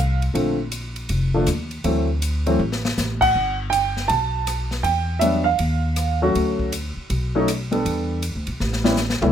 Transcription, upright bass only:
0.00 0.31 C2 medium
0.35 1.06 A#1 medium
1.09 1.45 F1 medium
1.47 1.82 D#2 medium
1.84 2.56 D2 medium
2.59 2.95 A1 medium
2.98 3.33 A1 medium
3.35 4.07 G1 medium
4.10 4.81 B1 medium
4.83 5.56 E2 medium
5.59 6.31 D#2 medium
6.35 6.93 D2 medium
6.97 muted upright bass stroke soft
7.10 7.81 B1 medium
7.85 8.32 E2 medium
8.35 8.47 D2 medium
8.48 8.59 A#1 medium
8.60 9.18 A1 medium
9.21 9.32 C#2 medium

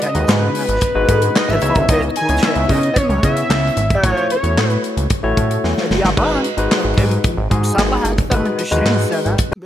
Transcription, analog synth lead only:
0.02 0.30 D#5 medium
0.29 1.38 B4 loud
1.36 1.51 D#5 loud
1.50 1.89 E5 loud
1.90 2.01 D#5 loud
2.17 2.45 G#5 loud
2.43 2.72 E5 medium
2.71 2.99 D#5 loud
2.97 3.23 C#5 loud
3.25 4.00 E5 loud
4.05 4.29 C#5 loud
4.32 4.81 C#5 medium

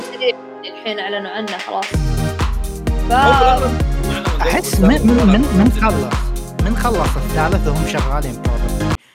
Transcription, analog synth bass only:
1.94 2.15 D#2 loud
2.17 2.27 D#2 loud
2.87 3.20 D#2 loud
3.22 3.43 D#2 medium
3.45 3.55 D#2 loud
3.57 3.78 D#2 medium
3.80 4.01 C#2 loud
4.03 4.13 C#2 loud
4.73 5.06 C#2 loud
5.08 5.29 C#2 loud
5.31 5.41 C#2 loud
5.43 5.64 C#2 medium
5.66 5.87 F1 loud
5.90 5.99 F1 loud
6.59 6.92 F1 loud
6.94 7.15 F1 loud
7.17 7.27 F1 loud
7.29 7.50 G#1 loud
7.52 7.73 G#1 loud
7.76 7.85 G#1 loud
8.45 8.78 G#1 medium
8.80 8.95 G#1 medium

